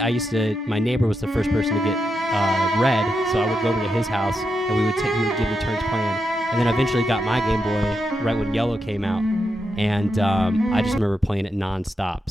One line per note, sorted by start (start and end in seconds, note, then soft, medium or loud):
0.00 0.76 D4 loud
1.24 1.39 C#4 medium
1.40 1.70 D4 medium
1.71 3.06 E4 loud
3.05 3.49 F#4 loud
3.47 3.78 E4 loud
3.79 4.09 D#4 medium
4.07 4.39 E4 medium
4.38 4.98 F#4 loud
4.99 5.31 G#4 medium
5.31 5.78 D#4 medium
5.77 6.73 E4 loud
6.72 7.20 F#4 medium
7.18 7.65 E4 medium
7.64 8.09 D#4 medium
8.10 8.56 C#4 medium
9.01 9.31 A3 medium
9.31 9.63 F#3 medium
9.62 9.95 G#3 medium
9.96 10.60 A3 medium
10.60 10.92 B3 medium
10.91 10.98 C#4 medium